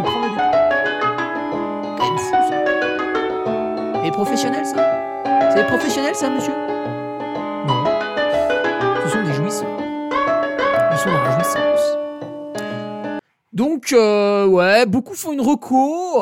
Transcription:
0.04 0.49 E2 medium
0.04 0.83 G#4 medium
0.04 0.21 B5 medium
0.23 0.37 G#5 medium
0.36 1.33 D4 soft
0.36 0.52 F#5 medium
0.53 0.98 E3 medium
0.53 0.69 E5 medium
0.71 0.86 C#5 medium
0.84 1.81 G#4 medium
0.84 1.01 B4 medium
1.01 1.47 B2 medium
1.01 1.17 G#4 medium
1.18 1.65 E4 medium
1.35 1.98 D4 medium
1.52 1.96 E3 medium
1.52 1.98 G#3 medium
1.83 1.97 G#4 medium
2.00 2.45 B2 medium
2.00 2.80 F#4 medium
2.00 2.15 B5 medium
2.16 2.31 G#5 medium
2.33 3.28 D#4 medium
2.33 2.48 F#5 medium
2.49 2.93 D#3 medium
2.49 2.65 D5 medium
2.66 2.81 C#5 medium
2.81 3.76 F#4 medium
2.81 2.96 B4 medium
2.95 3.41 F#2 medium
2.95 3.13 G#4 medium
3.15 3.61 A4 medium
3.30 3.92 D#4 medium
3.45 3.90 D#3 medium
3.45 3.92 A3 medium
3.77 3.92 F#4 medium
3.94 4.39 A2 medium
3.94 4.74 G4 medium
4.26 5.23 C#4 medium
4.42 4.87 E3 medium
4.75 5.71 G4 medium
4.75 5.23 E5 medium
4.91 5.36 E2 medium
5.25 5.87 C#4 medium
5.25 5.40 G5 medium
5.41 5.85 E3 medium
5.41 5.89 G3 medium
5.41 5.56 E5 medium
5.57 6.98 C#5 medium
5.71 5.80 E4 medium
5.80 5.88 G4 medium
5.88 6.33 E2 medium
5.88 6.68 G#4 medium
6.21 7.19 D4 medium
6.38 6.83 E3 medium
6.68 7.69 G#4 medium
6.85 7.30 B2 medium
7.20 7.88 D4 medium
7.35 7.80 E3 medium
7.35 8.19 G#3 medium
7.68 7.85 G#4 medium
7.68 7.83 B5 medium
7.85 8.29 E2 medium
7.85 8.63 G#4 medium
7.85 8.00 E5 medium
8.01 8.15 B4 medium
8.16 9.12 D4 soft
8.16 8.32 D5 medium
8.32 8.77 E3 medium
8.32 8.48 E5 medium
8.50 8.64 B4 medium
8.64 8.80 E4 medium
8.64 9.76 G#4 medium
8.79 9.25 B2 medium
8.79 8.96 G4 medium
8.95 9.11 B4 medium
9.12 9.60 D4 medium
9.12 9.59 G#4 medium
9.29 9.74 E3 soft
9.29 9.76 G#3 medium
9.61 9.76 D4 medium
9.78 10.23 E2 medium
9.78 11.08 D4 medium
10.11 10.26 C#5 medium
10.26 10.72 E3 medium
10.26 10.43 E5 medium
10.43 10.57 C#5 medium
10.59 11.77 G#3 medium
10.59 10.74 C#5 medium
10.73 11.21 B2 medium
10.73 10.90 E5 medium
10.91 11.06 C#5 medium
11.07 11.57 D4 medium
11.07 11.23 C#5 medium
11.25 11.70 E3 medium
11.25 11.77 G#4 medium
11.25 11.40 E5 medium
11.39 11.55 C#5 medium
11.56 11.74 D4 medium
11.56 11.82 D5 medium
11.74 12.19 E2 medium
11.74 13.03 D4 medium
12.21 12.67 E3 medium
12.55 13.19 G#3 medium
12.70 13.16 B2 medium
13.04 13.19 D4 medium

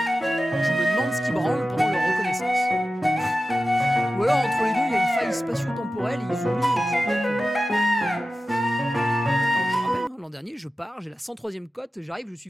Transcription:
0.00 0.16 A#3 medium
0.00 0.16 A#4 medium
0.00 0.16 A#5 medium
0.07 0.21 F#5 medium
0.20 0.46 E3 medium
0.20 0.47 E4 medium
0.20 0.40 C#5 medium
0.20 0.47 E5 medium
0.38 1.31 D#5 medium
0.52 0.65 C#3 medium
0.52 0.65 C#4 medium
0.52 0.65 C#5 medium
0.68 0.93 A#3 medium
0.68 0.94 A#4 medium
0.68 0.94 A#5 medium
0.98 1.24 B2 medium
0.98 1.25 B3 medium
0.98 1.25 B4 medium
1.30 1.43 D#3 medium
1.30 1.43 D#4 medium
1.30 1.43 D#5 medium
1.45 1.71 B2 medium
1.45 1.71 B3 medium
1.45 1.72 B4 medium
1.77 1.90 D#3 medium
1.77 1.90 D#4 medium
1.77 1.90 D#5 medium
1.77 1.95 F#5 medium
1.92 2.06 B3 medium
1.92 2.06 B4 medium
1.92 2.26 A5 medium
1.92 2.06 B5 medium
2.08 2.34 F#3 medium
2.08 2.34 F#4 medium
2.08 2.34 F#5 medium
2.25 2.40 F#5 medium
2.39 2.65 B3 medium
2.39 2.65 B4 medium
2.39 2.84 F#5 medium
2.39 2.66 B5 medium
2.70 2.96 F#3 medium
2.70 2.97 F#4 medium
2.70 2.97 F#5 medium
3.02 3.15 D#3 medium
3.02 3.15 D#4 medium
3.02 3.15 D#5 medium
3.02 3.20 F#5 medium
3.17 3.43 B3 medium
3.17 3.43 B4 medium
3.17 3.52 A5 medium
3.17 3.43 B5 medium
3.48 3.74 A#2 medium
3.48 3.74 A#3 medium
3.48 3.75 A#4 medium
3.48 3.64 F#5 medium
3.65 4.08 F#5 medium
3.80 3.93 C#3 medium
3.80 3.93 C#4 medium
3.80 3.93 C#5 medium
3.95 4.21 A#2 medium
3.95 4.21 A#3 medium
3.95 4.22 A#4 medium
4.27 4.40 C#3 medium
4.27 4.40 C#4 medium
4.27 4.40 C#5 medium
4.27 4.45 F#5 medium
4.42 4.55 A#3 medium
4.42 4.56 A#4 medium
4.42 4.76 A5 medium
4.42 4.56 A#5 medium
4.58 4.84 E3 medium
4.58 4.84 E4 medium
4.58 4.84 E5 medium
4.75 4.90 F#5 medium
4.89 5.15 A#3 medium
4.89 5.15 A#4 medium
4.89 5.34 F#5 medium
4.89 5.15 A#5 medium
5.21 5.46 E3 medium
5.21 5.46 E4 medium
5.21 5.47 E5 medium
5.52 5.65 C#3 medium
5.52 5.65 C#4 medium
5.52 5.65 C#5 medium
5.67 5.93 A#3 medium
5.67 5.93 A#4 medium
5.67 5.93 A#5 medium
5.98 6.24 B2 medium
5.98 6.24 B3 medium
5.98 6.24 B4 medium
6.29 6.42 F3 medium
6.29 6.43 F4 medium
6.29 6.43 F5 medium
6.45 6.71 B2 medium
6.45 6.71 B3 medium
6.45 6.71 B4 medium
6.63 6.78 B5 loud
6.76 6.89 F3 medium
6.76 6.89 F4 medium
6.76 6.89 F5 medium
6.76 6.95 G#5 medium
6.92 7.05 B3 medium
6.92 7.05 B4 medium
6.92 7.08 F5 medium
6.92 7.05 B5 medium
7.07 7.33 G#3 medium
7.07 7.33 G#4 medium
7.07 7.25 C#5 medium
7.07 7.33 G#5 medium
7.24 7.41 B4 medium
7.38 7.64 B3 medium
7.38 7.64 B4 medium
7.38 7.57 D#5 medium
7.38 7.64 B5 medium
7.55 7.71 G#5 medium
7.70 7.95 G#3 medium
7.70 7.95 G#4 medium
7.70 7.96 G#5 medium
7.70 8.14 A#5 loud
8.01 8.14 F3 medium
8.01 8.14 F4 medium
8.01 8.14 F5 medium
8.17 8.42 B3 medium
8.17 8.42 B4 medium
8.17 8.43 B5 medium
8.48 8.73 A#2 medium
8.48 8.73 A#3 medium
8.48 8.74 A#4 medium
8.48 8.92 A#5 medium
8.78 8.92 C#3 medium
8.78 8.92 C#4 medium
8.78 8.92 C#5 medium
8.94 9.20 A#2 medium
8.94 9.20 A#3 medium
8.94 9.20 A#4 loud
8.94 9.28 A5 medium
9.25 9.38 C#3 medium
9.25 9.38 C#4 medium
9.25 9.39 C#5 medium
9.25 9.75 A#5 loud
9.41 9.54 A#3 medium
9.41 9.54 A#4 medium
9.41 9.54 A#5 medium
9.56 9.82 F#3 medium
9.56 9.82 F#4 medium
9.56 9.83 F#5 medium
9.74 10.04 B5 medium
9.87 10.07 B3 medium
9.87 10.07 B4 medium
9.87 10.07 B5 medium

